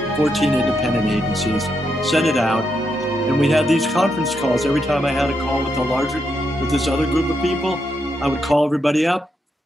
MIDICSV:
0, 0, Header, 1, 6, 480
1, 0, Start_track
1, 0, Key_signature, -5, "major"
1, 0, Tempo, 1209677
1, 21, Time_signature, 4, 2, 24, 8
1, 981, Tempo, 1247401
1, 1461, Tempo, 1273885
1, 3273, End_track
2, 0, Start_track
2, 0, Title_t, "Violin section"
2, 0, Program_c, 0, 48
2, 29, Note_on_c, 0, 80, 67
2, 259, Note_off_c, 0, 80, 0
2, 261, Note_on_c, 0, 78, 56
2, 738, Note_on_c, 0, 84, 61
2, 740, Note_off_c, 0, 78, 0
2, 979, Note_off_c, 0, 84, 0
2, 979, Note_on_c, 0, 82, 50
2, 1687, Note_off_c, 0, 82, 0
2, 1698, Note_on_c, 0, 84, 51
2, 1936, Note_off_c, 0, 84, 0
2, 1941, Note_on_c, 0, 84, 64
2, 2412, Note_off_c, 0, 84, 0
2, 2421, Note_on_c, 0, 85, 47
2, 3273, Note_off_c, 0, 85, 0
2, 3273, End_track
3, 0, Start_track
3, 0, Title_t, "Violin section"
3, 0, Program_c, 1, 48
3, 22, Note_on_c, 1, 75, 55
3, 491, Note_off_c, 1, 75, 0
3, 496, Note_on_c, 1, 75, 54
3, 968, Note_off_c, 1, 75, 0
3, 978, Note_on_c, 1, 75, 53
3, 1929, Note_off_c, 1, 75, 0
3, 1944, Note_on_c, 1, 77, 48
3, 3273, Note_off_c, 1, 77, 0
3, 3273, End_track
4, 0, Start_track
4, 0, Title_t, "Viola section"
4, 0, Program_c, 2, 48
4, 15, Note_on_c, 2, 63, 59
4, 16, Note_on_c, 2, 75, 59
4, 487, Note_off_c, 2, 75, 0
4, 493, Note_on_c, 2, 70, 61
4, 493, Note_on_c, 2, 75, 57
4, 496, Note_off_c, 2, 63, 0
4, 731, Note_off_c, 2, 70, 0
4, 732, Note_on_c, 2, 68, 53
4, 967, Note_off_c, 2, 75, 0
4, 970, Note_on_c, 2, 66, 55
4, 972, Note_on_c, 2, 72, 56
4, 976, Note_off_c, 2, 68, 0
4, 1209, Note_on_c, 2, 65, 55
4, 1212, Note_off_c, 2, 66, 0
4, 1456, Note_off_c, 2, 65, 0
4, 1456, Note_on_c, 2, 63, 58
4, 1457, Note_off_c, 2, 72, 0
4, 1457, Note_on_c, 2, 70, 53
4, 1695, Note_off_c, 2, 63, 0
4, 1698, Note_on_c, 2, 68, 52
4, 1938, Note_off_c, 2, 68, 0
4, 1942, Note_on_c, 2, 65, 44
4, 1943, Note_off_c, 2, 70, 0
4, 1943, Note_on_c, 2, 68, 48
4, 2367, Note_off_c, 2, 68, 0
4, 2376, Note_off_c, 2, 65, 0
4, 2425, Note_on_c, 2, 66, 55
4, 2646, Note_off_c, 2, 66, 0
4, 2656, Note_on_c, 2, 65, 44
4, 3139, Note_off_c, 2, 65, 0
4, 3139, Note_on_c, 2, 70, 57
4, 3273, Note_off_c, 2, 70, 0
4, 3273, End_track
5, 0, Start_track
5, 0, Title_t, "Cello section"
5, 0, Program_c, 3, 48
5, 17, Note_on_c, 3, 56, 72
5, 253, Note_off_c, 3, 56, 0
5, 256, Note_on_c, 3, 54, 61
5, 736, Note_on_c, 3, 60, 72
5, 738, Note_off_c, 3, 54, 0
5, 977, Note_on_c, 3, 58, 65
5, 978, Note_off_c, 3, 60, 0
5, 1697, Note_on_c, 3, 60, 58
5, 1700, Note_off_c, 3, 58, 0
5, 1937, Note_off_c, 3, 60, 0
5, 1942, Note_on_c, 3, 60, 69
5, 2413, Note_off_c, 3, 60, 0
5, 2423, Note_on_c, 3, 61, 55
5, 3273, Note_off_c, 3, 61, 0
5, 3273, End_track
6, 0, Start_track
6, 0, Title_t, "Double bass section"
6, 0, Program_c, 4, 48
6, 20, Note_on_c, 4, 30, 62
6, 980, Note_off_c, 4, 30, 0
6, 980, Note_on_c, 4, 32, 57
6, 1451, Note_off_c, 4, 32, 0
6, 1460, Note_on_c, 4, 36, 50
6, 1935, Note_off_c, 4, 36, 0
6, 1942, Note_on_c, 4, 37, 48
6, 3273, Note_off_c, 4, 37, 0
6, 3273, End_track
0, 0, End_of_file